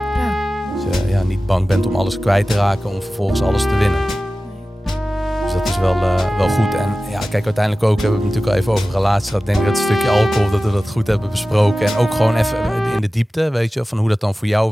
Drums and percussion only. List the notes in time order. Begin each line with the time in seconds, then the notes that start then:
0.15 brush sweep
0.93 snare, hi-hat pedal
1.71 brush sweep, snare
2.50 snare, hi-hat pedal
3.30 brush sweep
4.08 snare, hi-hat pedal
4.87 brush sweep, snare
5.65 snare, hi-hat pedal
6.17 snare
6.43 brush sweep
7.21 snare, hi-hat pedal
7.98 brush sweep, snare
8.76 snare, hi-hat pedal
9.27 snare
9.54 brush sweep, snare
10.32 snare, hi-hat pedal
11.10 brush sweep
11.87 snare, hi-hat pedal
12.65 brush sweep